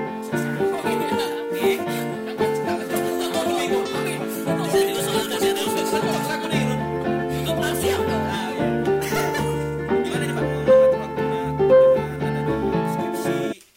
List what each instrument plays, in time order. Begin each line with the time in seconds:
0.06 steel-string acoustic guitar A3 C4 F4 A4
0.32 steel-string acoustic guitar D3 A#3 D4 F4 A#4, nylon-string guitar F4
0.57 steel-string acoustic guitar A#3 D4 F4 A#4, nylon-string guitar G4
0.72 steel-string acoustic guitar D4 F4 A#4
0.83 steel-string acoustic guitar D3 A#3 D4 F4 A#4, nylon-string guitar A4
0.99 steel-string acoustic guitar D4 F4 A#4
1.12 nylon-string guitar A#4
1.24 steel-string acoustic guitar D4 F4 A#4
1.50 steel-string acoustic guitar D4 F4 A#4
1.59 steel-string acoustic guitar A#3 D4 F4 A#4, nylon-string guitar G4
1.76 steel-string acoustic guitar D4 F4 A#4, nylon-string guitar F4
1.86 steel-string acoustic guitar D3 A#3 D4 F4 A#4
2.12 steel-string acoustic guitar A3 C4 F4 A4
2.37 steel-string acoustic guitar D3 A3 C4 F4 A4, nylon-string guitar A4
2.63 steel-string acoustic guitar A3 C4 F4 A4, nylon-string guitar F4
2.78 steel-string acoustic guitar C4 F4 A4
2.88 steel-string acoustic guitar D3 A3 C4 F4 A4
2.93 nylon-string guitar F4
3.04 steel-string acoustic guitar C4 F4 A4
3.30 steel-string acoustic guitar C4 F4 A4
3.35 nylon-string guitar E4
3.46 nylon-string guitar F4
3.57 steel-string acoustic guitar C4 F4 A4
3.66 steel-string acoustic guitar A3 C4 F4 A4, nylon-string guitar G4
3.82 steel-string acoustic guitar C4 F4 A4, nylon-string guitar A4
3.93 steel-string acoustic guitar D3 A3 C4 F4 A4
4.19 steel-string acoustic guitar A3 C#4 E4 A4
4.34 steel-string acoustic guitar A3 C#4 E4 A4
4.45 steel-string acoustic guitar C#3 E3 A3 C#4 E4 A4, nylon-string guitar E4
4.71 steel-string acoustic guitar A3 C#4 E4 A4, nylon-string guitar G4
4.87 steel-string acoustic guitar A3 C#4 E4 A4
4.97 steel-string acoustic guitar C#3 E3 A3 C#4 E4 A4
5.12 steel-string acoustic guitar A3 C#4 E4 A4, nylon-string guitar A4
5.33 nylon-string guitar A4
5.38 steel-string acoustic guitar A3 C#4 E4 A4, nylon-string guitar G4
5.64 steel-string acoustic guitar A3 C#4 E4 A4, nylon-string guitar A4
5.75 steel-string acoustic guitar A3 C#4 E4 A4
5.90 steel-string acoustic guitar A3 C#4 E4 A4, nylon-string guitar A4
6.00 steel-string acoustic guitar C#3 E3 A3 C#4 E4 A4, nylon-string guitar A4
6.26 steel-string acoustic guitar A3 C#4 E4 A4
6.41 steel-string acoustic guitar A3 C#4 E4 A4
6.50 fingered electric bass D2, steel-string acoustic guitar D3 A3 C4 F4 A4, felt piano A3 D4 F4 C5
6.54 nylon-string guitar A4
6.77 steel-string acoustic guitar A3 C4 F4 A4, nylon-string guitar F4
6.93 steel-string acoustic guitar C4 F4 A4
7.04 steel-string acoustic guitar D3 A3 C4 F4 A4, nylon-string guitar F4
7.19 steel-string acoustic guitar C4 F4 A4
7.30 fingered electric bass D2
7.44 steel-string acoustic guitar C4 F4 A4, nylon-string guitar E4
7.57 nylon-string guitar F4
7.71 steel-string acoustic guitar C4 F4 A4
7.81 fingered electric bass F2, steel-string acoustic guitar A3 C4 F4 A4, nylon-string guitar G4
7.95 steel-string acoustic guitar C4 F4 A4, nylon-string guitar A4
8.06 steel-string acoustic guitar D3 A3 C4 F4 A4
8.32 fingered electric bass A1, steel-string acoustic guitar A3 C4 F4 A4
8.47 steel-string acoustic guitar C4 F4 A4
8.57 fingered electric bass D2, steel-string acoustic guitar D3 A#3 D4 F4 A#4, felt piano A#3 D4 F4, nylon-string guitar F4
8.61 felt piano D5
8.84 steel-string acoustic guitar A#3 D4 F4 A#4, nylon-string guitar G4
8.99 steel-string acoustic guitar D4 F4 A#4
9.10 steel-string acoustic guitar D3 A#3 D4 F4 A#4, nylon-string guitar A4
9.25 steel-string acoustic guitar D4 F4 A#4
9.37 fingered electric bass D2, nylon-string guitar A#4
9.51 steel-string acoustic guitar D4 F4 A#4
9.78 steel-string acoustic guitar D4 F4 A#4
9.88 fingered electric bass E2, steel-string acoustic guitar A#3 D4 F4 A#4, nylon-string guitar G4
10.03 steel-string acoustic guitar D4 F4 A#4, nylon-string guitar F4
10.13 steel-string acoustic guitar D3 A#3 D4 F4 A#4
10.38 fingered electric bass D2, felt piano A3 D4 F4, steel-string acoustic guitar A3 C4 F4 A4
10.42 felt piano C5
10.65 steel-string acoustic guitar D3 A3 C4 F4 A4, nylon-string guitar C5
10.90 steel-string acoustic guitar A3 C4 F4 A4, nylon-string guitar A4
11.06 steel-string acoustic guitar C4 F4 A4
11.16 steel-string acoustic guitar D3 A3 C4 F4 A4, nylon-string guitar A4
11.31 steel-string acoustic guitar C4 F4 A4
11.43 fingered electric bass D2
11.58 steel-string acoustic guitar C4 F4 A4, nylon-string guitar G4
11.70 nylon-string guitar C5
11.83 steel-string acoustic guitar C4 F4 A4
11.94 fingered electric bass D2, steel-string acoustic guitar A3 C4 F4 A4, nylon-string guitar A4
12.09 steel-string acoustic guitar C4 F4 A4
12.19 steel-string acoustic guitar D3 A3 C4 F4 A4, nylon-string guitar A4
12.45 fingered electric bass C#2, felt piano A3 C#4 E4, steel-string acoustic guitar A3 C#4 E4 A4
12.49 felt piano C#5
12.62 nylon-string guitar G4
12.72 steel-string acoustic guitar C#3 E3 A3 C#4 E4 A4, nylon-string guitar A4
12.98 steel-string acoustic guitar A3 C#4 E4 A4, nylon-string guitar F4
13.14 steel-string acoustic guitar A3 C#4 E4 A4
13.24 steel-string acoustic guitar C#3 E3 A3 C#4 E4 A4, nylon-string guitar F4
13.40 steel-string acoustic guitar A3 C#4 E4 A4
13.50 nylon-string guitar E4